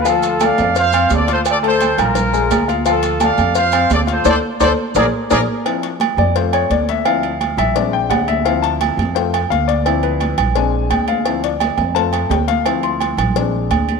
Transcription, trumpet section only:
X:1
M:4/4
L:1/8
Q:1/4=171
K:Ddor
V:1 name="Trumpet section"
[FA]2 [df]2 [cf]2 [Ad] [Ac] | [Ad] [Ac]2 [F_B]4 z | [FA]2 [df]2 [cf]2 [Ad] [Ac] | [Acd] z [Acd] z [_A_Bd] z [ABd] z |
z8 | z8 | z8 | z8 |
z8 | z8 |]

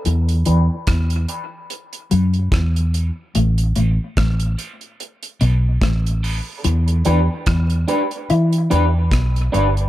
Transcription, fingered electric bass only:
X:1
M:4/4
L:1/16
Q:"Swing 16ths" 1/4=73
K:Em
V:1 name="Fingered electric bass" clef=bass
E,,2 E,, z E,,2 z4 F,,2 E,,3 z | A,,,2 A,,, z A,,,2 z4 B,,,2 A,,,3 z | E,,2 E,, z E,,2 z2 E,2 E,,2 B,,,2 G,,,2 |]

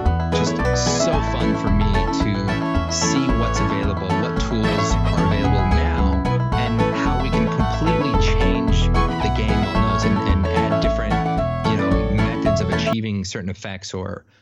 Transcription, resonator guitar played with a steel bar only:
X:1
M:4/4
L:1/8
Q:1/4=223
K:A
V:1 name="Resonator guitar played with a steel bar"
z2 B c d3 e | a6 z2 | z8 | z8 |
z8 | z8 | z8 | z8 |
z8 | z4 z c2 e | e2 f f e3 d | c2 c2 e c2 e |]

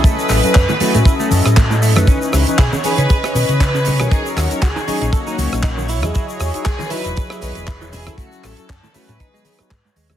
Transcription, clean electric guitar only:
X:1
M:4/4
L:1/16
Q:"Swing 16ths" 1/4=118
K:C#m
V:1 name="Clean electric guitar"
A, z3 C A,, A, A, E A, z2 A, A,, A, A, | C z3 E C, C C G C z2 C C, C C | D z3 F D, D D A D z2 D D, E E | E z3 G E, E E B E z2 E E, E E |
A, z3 C A,, A, A, D G, z2 G, G,, G, G, |]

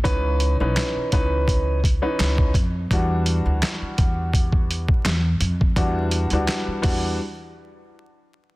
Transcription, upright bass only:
X:1
M:4/4
L:1/16
Q:"Swing 16ths" 1/4=84
K:Elyd
V:1 name="Upright bass" clef=bass
C,,3 B,,, z2 C,,4- C,, z C,,2 ^E,,2 | E,,3 =D,, z2 E,,4- E,, z E,,2 ^E,,2 | E,,3 =D,, z2 E,,2 z8 |]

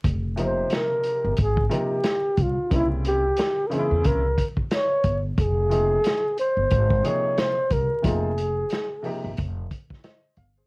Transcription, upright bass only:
X:1
M:4/4
L:1/16
Q:"Swing 16ths" 1/4=90
K:Fm
V:1 name="Upright bass" clef=bass
F,,,4 z3 G,,, A,,,2 z4 C,, z | C,,4 z3 =E,, C,,2 z4 G,,,2 | F,,,4 z3 G,,, A,,,2 z4 C,, z | F,,,4 z3 A,,, F,,,2 z4 G,,,2 |]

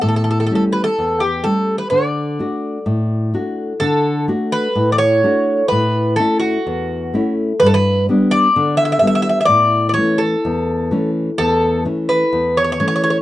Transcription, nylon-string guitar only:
X:1
M:4/4
L:1/8
Q:1/4=127
K:D
V:1 name="Nylon-string guitar"
A,,2 [G,A,C]2 E,,2 [G,A,C]2 | D,2 [A,DF]2 A,,2 [A,DF]2 | D,2 [A,DF]2 A,,2 [A,DF]2 | A,,2 [A,CE]2 E,,2 [A,CE]2 |
G,,2 [G,B,D]2 D,2 [G,B,D]2 | A,,2 [E,A,C]2 E,,2 [E,A,C]2 | E,,2 [E,A,C]2 E,,2 [E,A,C]2 |]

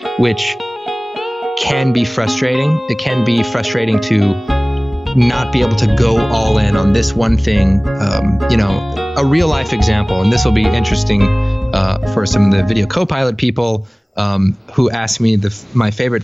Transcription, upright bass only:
X:1
M:4/4
L:1/16
Q:"Swing 16ths" 1/4=108
K:Db
V:1 name="Upright bass" clef=bass
z16 | z16 | D,,3 E,, D,,2 D,,2 A,,,2 C,,2 D,,2 C,,2 | D,,3 C,, D,,2 D,,2 D,2 D,,4 D,,2 |
E,,3 F,, E,,2 E,,2 B,,,2 D,,2 E,,2 A,,,2 | A,,,3 B,,, A,,,2 A,,2 A,,2 A,,,2 z4 |]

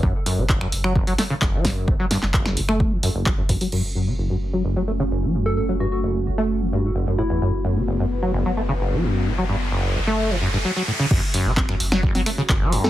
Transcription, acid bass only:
X:1
M:4/4
L:1/16
Q:1/4=130
K:F#m
V:1 name="Acid bass" clef=bass
F,, z F,, C, F,,, F,, z F, F,,, F, A, C, F,,, F, F,,2 | A,, F, =G,, z F,,,2 F,, A,2 E, F,, F,,, F, F,, F,, F, | F,, z F,, C, F,,, F,, z F, F,,, F, A, C, F,,, F, F,,2 | A,, F, =G,, z F,,,2 F,, A,2 E, G,, A,, F,,, F,, A,, E,, |
F,, z F,, C, F,,, F,, z F, F,,, F, A, C, F,,, F, F,,2 | A,, F, =G,, z F,,,2 F,, A,2 E, F,, G,, F, F, A,, C, | F,, z F,, C, F,,, F,, z F, F,,, F, A, C, F,,, F, F,,2 |]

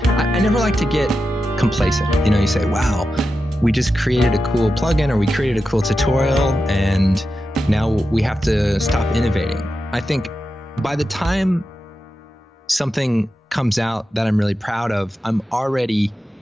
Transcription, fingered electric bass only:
X:1
M:6/8
L:1/8
Q:3/8=53
K:Eb
V:1 name="Fingered electric bass" clef=bass
B,,,3 A,,,2 D,, | E,,3 D,,2 =A,,, | B,,,3 A,,,2 D,, | E,,3 D,,2 D,, |
E,,6- | E,,6 |]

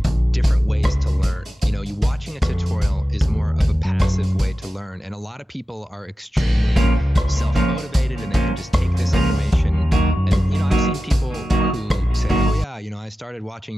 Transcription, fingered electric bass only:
X:1
M:4/4
L:1/16
Q:"Swing 16ths" 1/4=76
K:Bbm
V:1 name="Fingered electric bass" clef=bass
B,,,3 D,,3 z6 F,,2 D,,2 | E,,3 G,,3 z8 z2 | B,,,3 D,,3 z6 F,,2 D,,2 | E,,3 G,,3 z6 B,,,2 A,,,2 |]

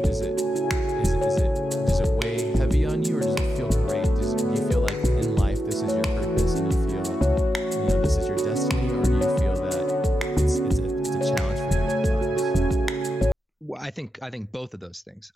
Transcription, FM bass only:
X:1
M:4/4
L:1/16
Q:1/4=90
K:A
V:1 name="FM bass" clef=bass
A,,, z4 z E,,, z4 E,,, z3 A,,, | B,,, z4 z A,,, z6 z B,,, z | F,,, z4 z E,,, z4 C,, z3 F,,, | D,, z4 z B,,, z6 z D,, z |
A,,, z4 z E,,, z4 E,,, z3 A,,, |]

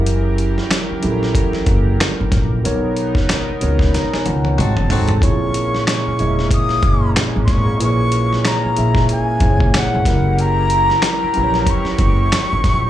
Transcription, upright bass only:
X:1
M:4/4
L:1/16
Q:"Swing 16ths" 1/4=93
K:F#mix
V:1 name="Upright bass" clef=bass
F,,,4 z2 A,,,2 z2 F,,,2 z =G,,, A,,,2 | B,,,4 z2 C,,2 z2 C,,2 G,,, F,,, G,,,2 | A,,,4 z2 E,,,2 z2 F,,,2 z G,,, G,,,2 | A,,,4 z2 A,,,2 z2 F,,,2 z E,,, F,,,2- |
F,,,4 z2 A,,,2 z2 F,,,2 z =G,,, A,,,2 |]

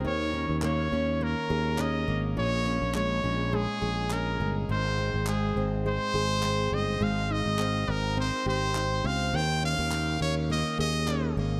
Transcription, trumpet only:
X:1
M:4/4
L:1/16
Q:"Swing 16ths" 1/4=103
K:Ab
V:1 name="Trumpet"
d4 d4 B4 e3 z | d4 d4 A4 B3 z | c4 A3 z c6 e2 | f2 e4 B2 c2 c4 f2 |
g2 f4 d2 e2 e4 z2 |]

